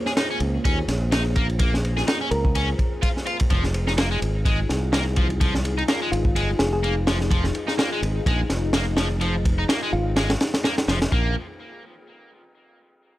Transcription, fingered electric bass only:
0.41 C#2
0.65 D#2
0.88 A#1
2.31 C#2
3.51 F1
4.22 G#1
4.70 C2
6.12 G#1
6.36 G1
6.60 F1
8.02 G#1
8.26 A#1
8.50 F1
9.93 G#1
10.88 F1
11.12 A#1

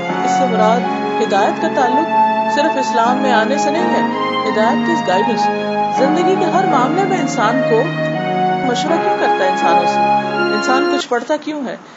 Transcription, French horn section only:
Already playing: F3
0.11 F#3
0.83 G#3
1.57 A3
3.03 G#3
3.78 A#3
4.14 C4
4.52 A#3
5.25 G#3
5.99 F#3
6.34 G#3
6.52 F#3
6.71 F3
7.42 D#3
8.15 F#3
8.88 G#3
10.36 F4

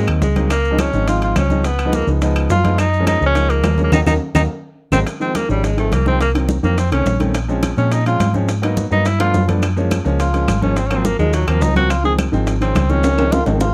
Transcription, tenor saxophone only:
0.23 G#3
0.51 A#3
0.81 C#4
1.09 F4
1.23 F4
1.38 C#4
1.66 B3
1.95 A#3
2.51 F4
2.79 D#4
3.08 D#4
3.26 C#4
3.50 A#3
3.84 A#3
3.93 D#4
4.07 D#4
4.35 D#4
4.93 C4
5.21 C4
5.36 A#3
5.51 G3
5.65 G#3
5.79 A3
5.93 A#3
6.07 C4
6.22 A#3
6.64 A#3
6.79 C4
6.92 C#4
7.78 C#4
7.93 D#4
8.07 F4
8.93 D#4
9.07 E4
9.20 F4
10.20 F4
10.62 C#4
10.77 C4
10.86 C#4
10.96 C4
11.05 A#3
11.19 G#3
11.34 F#3
11.48 A#3
11.62 D#4
11.77 F#4
11.91 F4
12.05 G#4
12.61 C4
12.90 C#4
13.33 F4
13.46 C#4
13.61 F4

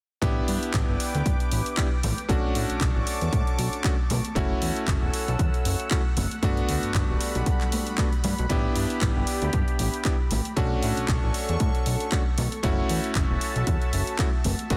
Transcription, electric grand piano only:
0.22 B3 D4 E4 G4
1.77 B3 D4 E4 G4
2.29 A3 C#4 D4 F#4
3.84 A3 C#4 D4 F#4
4.35 A3 C#4 E4 F#4
5.91 A3 C#4 E4 F#4
6.42 A3 B3 D4 F#4
7.98 A3 B3 D4 F#4
8.49 B3 D4 E4 G4
10.05 B3 D4 E4 G4
10.56 A3 C#4 D4 F#4
12.12 A3 C#4 D4 F#4
12.63 A3 C#4 E4 F#4
14.19 A3 C#4 E4 F#4
14.70 A3 B3 D4 F#4

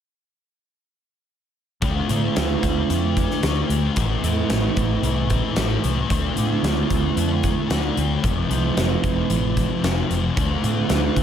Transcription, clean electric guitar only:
1.82 D3 A3 C4 F4
3.97 A2 E3 A3 C4 E4
6.10 D3 A3 C4 F4
8.23 F3 A3 C4 E4
10.36 D3 A3 C4 F4

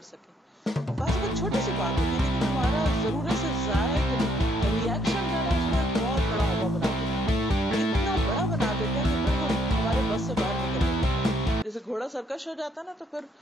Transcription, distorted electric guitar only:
1.08 A2 E3 A3
1.32 A2 E3
1.54 C3 G3 C4
1.96 E3 B3 E4
2.19 C3 G3 C4
2.62 A2 E3 A3
2.86 A2 E3 A3
3.08 A2 E3
3.29 C3 G3 C4
3.73 E3 B3 E4
3.95 C3 G3 C4
4.39 A2 E3 A3
4.61 A2 E3 A3
4.83 A2 E3
5.04 C3 G3 C4
5.48 E3 B3 E4
5.72 C3 G3 C4
6.17 A2 E3 A3
6.38 A2 E3 A3
6.61 A2 E3
6.83 C3 G3 C4
7.28 A3 E4 A4
7.50 G3 D4 G4
7.72 A3 E4 A4
7.94 G3 D4 G4
8.17 A2 E3 A3
8.38 A2 E3
8.60 C3 G3 C4
9.04 E3 B3 E4
9.26 C3 G3 C4
9.71 A2 E3 A3
9.92 A2 E3 A3
10.15 A2 E3
10.37 C3 G3 C4
10.80 E3 B3 E4
11.02 C3 G3 C4
11.46 A2 E3 A3

